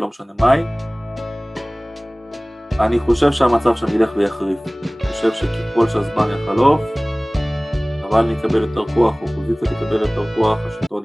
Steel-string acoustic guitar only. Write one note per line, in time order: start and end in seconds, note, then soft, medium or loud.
0.39 1.16 A2 medium
0.39 1.17 E3 medium
0.39 1.16 A3 medium
0.39 1.16 C#4 medium
0.39 1.16 E4 medium
0.39 1.18 A4 medium
1.16 1.55 A3 medium
1.16 1.54 C#4 soft
1.16 1.54 E4 medium
1.16 1.54 A4 medium
1.55 2.33 A2 soft
1.55 2.33 E3 medium
1.55 2.34 A3 medium
1.55 2.32 C#4 medium
1.55 2.31 E4 soft
1.55 2.31 A4 medium
2.31 2.69 A3 soft
2.31 2.71 C#4 soft
2.31 2.71 E4 soft
2.31 2.71 A4 soft
2.70 3.48 D3 medium
2.70 3.45 A3 medium
2.70 3.46 D4 medium
2.70 3.47 F#4 medium
2.70 3.48 A4 medium
3.46 3.86 A3 medium
3.46 3.86 D4 medium
3.46 3.86 F#4 medium
3.46 3.85 A4 medium
3.87 4.65 D3 soft
3.87 4.65 A3 medium
3.87 4.64 D4 medium
3.87 4.64 F#4 medium
3.87 4.63 A4 medium
4.64 5.04 D4 soft
4.64 5.03 F#4 soft
4.64 5.03 A4 soft
5.04 5.42 A2 medium
5.04 5.42 E3 medium
5.04 5.43 A3 medium
5.04 5.43 C#4 medium
5.04 5.42 E4 medium
5.04 5.41 A4 medium
5.42 5.80 A3 soft
5.42 5.81 C#4 soft
5.42 5.81 E4 soft
5.42 5.81 A4 soft
5.81 6.19 A3 medium
5.81 6.19 C#4 medium
5.81 6.19 E4 medium
5.81 6.18 A4 medium
6.19 6.59 A2 soft
6.19 6.58 E3 soft
6.19 6.56 A3 soft
6.19 6.57 C#4 soft
6.19 6.58 E4 medium
6.19 6.58 A4 medium
6.57 6.96 A3 medium
6.57 6.97 C#4 medium
6.57 6.96 E4 medium
6.57 6.95 A4 medium
6.97 7.34 A3 soft
6.97 7.35 C#4 soft
6.97 7.35 E4 soft
6.97 7.35 A4 soft
7.35 7.74 D3 medium
7.35 7.74 A3 medium
7.35 7.74 D4 medium
7.35 7.72 F#4 medium
7.35 7.71 A4 medium
7.72 8.11 D4 soft
7.72 8.12 F#4 soft
7.72 8.12 A4 soft
8.11 8.49 A3 medium
8.11 8.49 D4 medium
8.11 8.48 F#4 medium
8.11 8.48 A4 medium
8.49 8.89 D3 medium
8.49 8.86 A3 medium
8.49 8.87 D4 medium
8.49 8.88 F#4 medium
8.49 8.88 A4 medium
8.87 9.27 A3 medium
8.87 9.27 D4 medium
8.87 9.26 F#4 medium
8.87 9.24 A4 medium
9.25 9.66 D4 soft
9.25 9.66 F#4 soft
9.25 9.65 A4 soft
9.65 10.04 A2 medium
9.65 10.05 E3 medium
9.65 10.04 A3 medium
9.65 10.04 C#4 medium
9.65 10.04 E4 medium
9.65 10.03 A4 medium
10.04 10.43 A3 soft
10.04 10.43 C#4 soft
10.04 10.44 E4 soft
10.04 10.43 A4 soft
10.44 10.81 A3 medium
10.44 10.81 C#4 medium
10.44 10.81 E4 medium
10.44 10.81 A4 medium
10.82 10.87 A2 soft
10.82 10.87 E3 medium
10.82 10.87 A3 medium
10.82 10.87 C#4 medium
10.82 10.87 E4 medium
10.82 10.87 A4 medium